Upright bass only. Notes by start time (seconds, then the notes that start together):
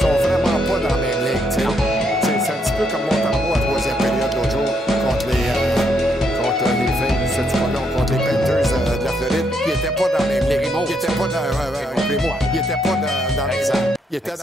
0.01 E1
0.23 E1
1.33 E1
1.78 A1
2.00 A1
3.11 A1
3.55 A1
3.77 A1
4.87 A1
5.33 E1
5.54 E1
6.65 E1
7.10 E1
7.31 E1
8.19 D#2
8.42 C#2
8.65 B1
8.87 A1
9.30 E2
10.18 A1
10.41 E1
11.08 B1
11.96 A1
12.41 B1
12.84 F#2
13.73 B1